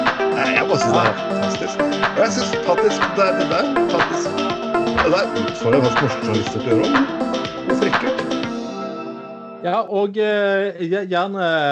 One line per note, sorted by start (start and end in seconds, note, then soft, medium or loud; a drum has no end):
0.00 0.54 C3 medium
0.00 0.54 G3 medium
0.00 4.46 A#3 medium
0.00 0.54 E4 medium
0.00 8.44 E5 medium
0.00 8.44 E6 medium
0.07 0.25 C2 medium
0.07 0.16 C4 medium
0.07 kick loud
0.07 clap loud
0.07 shekere medium
0.19 0.28 G4 loud
0.19 shekere soft
0.32 0.50 G1 medium
0.32 0.40 C4 medium
0.32 open hi-hat loud
0.32 low conga medium
0.44 0.53 C4 medium
0.44 shekere medium
0.56 0.66 G1 medium
0.56 6.43 D3 medium
0.56 4.46 G3 medium
0.56 4.46 G4 medium
0.56 0.65 G4 loud
0.56 kick loud
0.56 high conga medium
0.56 shekere medium
0.69 0.77 G3 medium
0.69 shekere soft
0.81 0.99 G1 medium
0.81 0.90 F4 medium
0.81 open hi-hat loud
0.93 1.02 G3 medium
0.93 shekere medium
1.05 1.24 G1 medium
1.05 1.14 G3 medium
1.05 kick loud
1.05 clap loud
1.05 shekere medium
1.17 high conga medium
1.17 low conga medium
1.17 shekere soft
1.30 1.39 G1 medium
1.30 1.39 G3 medium
1.30 open hi-hat loud
1.42 1.51 G3 medium
1.42 shekere medium
1.55 1.73 G1 loud
1.55 kick loud
1.55 shekere medium
1.67 1.76 G3 medium
1.67 shekere soft
1.79 1.89 G1 medium
1.79 1.88 D4 loud
1.79 cross-stick medium
1.79 open hi-hat loud
1.79 high conga medium
1.79 low conga medium
1.92 2.00 G3 medium
1.92 shekere medium
2.04 2.22 G1 medium
2.04 2.13 G3 medium
2.04 kick loud
2.04 clap loud
2.04 shekere medium
2.16 2.25 D4 medium
2.16 shekere soft
2.29 2.47 G2 medium
2.29 2.37 G3 medium
2.29 open hi-hat loud
2.41 2.49 G3 medium
2.41 shekere medium
2.53 2.62 G1 loud
2.53 2.62 A#4 loud
2.53 kick loud
2.53 high conga medium
2.53 shekere medium
2.65 2.74 D4 medium
2.65 shekere soft
2.78 2.96 G1 medium
2.78 2.86 A4 loud
2.78 open hi-hat loud
2.90 2.99 D4 medium
2.90 shekere medium
3.02 3.21 G1 loud
3.02 3.11 D4 medium
3.02 kick loud
3.02 clap loud
3.02 shekere medium
3.15 high conga medium
3.15 low conga medium
3.15 shekere soft
3.27 3.36 G1 medium
3.27 3.36 D4 medium
3.27 open hi-hat medium
3.39 3.48 D4 medium
3.39 shekere medium
3.51 3.70 G1 loud
3.51 kick loud
3.51 shekere medium
3.64 3.72 D4 medium
3.64 shekere soft
3.76 3.85 G1 medium
3.76 3.85 F4 medium
3.76 cross-stick medium
3.76 open hi-hat loud
3.76 high conga medium
3.88 3.97 D4 medium
3.88 shekere medium
4.00 4.19 G1 medium
4.00 4.09 D4 medium
4.00 kick loud
4.00 clap loud
4.00 shekere medium
4.13 4.22 F4 medium
4.13 shekere soft
4.25 4.43 G2 medium
4.25 4.34 D4 medium
4.25 open hi-hat medium
4.25 low conga medium
4.38 4.46 D4 medium
4.38 shekere medium
4.50 4.59 A#1 loud
4.50 6.45 A3 medium
4.50 8.39 A#3 medium
4.50 4.59 F4 loud
4.50 6.45 F4 medium
4.50 kick loud
4.50 high conga loud
4.50 shekere medium
4.62 4.71 A#3 medium
4.62 shekere soft
4.74 4.93 A#1 medium
4.74 4.83 F4 medium
4.74 open hi-hat loud
4.87 4.95 A#3 medium
4.87 shekere medium
4.99 5.17 A#1 loud
4.99 5.08 A#3 medium
4.99 kick loud
4.99 clap loud
4.99 shekere medium
5.11 high conga medium
5.11 low conga medium
5.11 shekere soft
5.24 5.33 A#1 medium
5.24 5.32 A#3 medium
5.24 open hi-hat medium
5.36 5.45 A#3 medium
5.36 shekere medium
5.48 5.66 A#1 loud
5.48 kick loud
5.48 shekere medium
5.60 5.69 A#3 medium
5.60 shekere soft
5.73 5.82 A#1 medium
5.73 5.82 C4 loud
5.73 cross-stick medium
5.73 open hi-hat loud
5.73 high conga loud
5.73 low conga medium
5.84 5.94 A#3 medium
5.84 shekere medium
5.97 6.16 A#1 medium
5.97 6.06 A#3 medium
5.97 kick loud
5.97 clap loud
5.97 shekere medium
6.09 6.18 C4 medium
6.09 shekere soft
6.22 6.40 A#2 medium
6.22 6.31 A#3 medium
6.22 open hi-hat medium
6.34 6.43 A#3 medium
6.34 shekere medium
6.47 6.56 C2 loud
6.47 8.41 C3 medium
6.47 8.41 G3 medium
6.47 8.41 E4 medium
6.47 6.55 G4 loud
6.47 kick loud
6.47 high conga medium
6.47 shekere medium
6.59 6.68 C4 medium
6.59 shekere soft
6.71 6.89 C2 medium
6.71 6.80 E4 loud
6.71 open hi-hat loud
6.83 6.92 C4 medium
6.83 shekere medium
6.95 7.14 C2 loud
6.95 7.04 C4 medium
6.95 kick loud
6.95 clap loud
6.95 shekere medium
7.08 high conga medium
7.08 low conga medium
7.08 shekere soft
7.20 7.29 C2 medium
7.20 7.29 C4 medium
7.20 open hi-hat medium
7.33 7.41 C4 medium
7.33 shekere medium
7.45 7.63 C2 medium
7.45 kick loud
7.45 shekere medium
7.57 7.66 C4 medium
7.57 shekere soft
7.70 7.88 G1 medium
7.70 7.78 C4 loud
7.70 cross-stick medium
7.70 open hi-hat loud
7.70 high conga loud
7.81 7.90 C4 medium
7.81 shekere medium
7.94 8.03 G1 loud
7.94 8.03 C4 medium
7.94 kick loud
7.94 clap loud
7.94 shekere medium
8.06 8.15 C4 loud
8.06 shekere soft
8.19 8.37 G1 loud
8.19 8.27 C4 medium
8.19 cross-stick medium
8.19 open hi-hat medium
8.19 low conga medium
8.31 8.40 C4 medium
8.31 shekere medium
8.43 8.66 G1 medium
8.43 8.66 D3 medium
8.43 8.66 G3 medium
8.43 8.66 A#3 medium
8.43 8.62 A#3 loud
8.43 8.66 G4 medium
8.43 kick loud
8.43 crash medium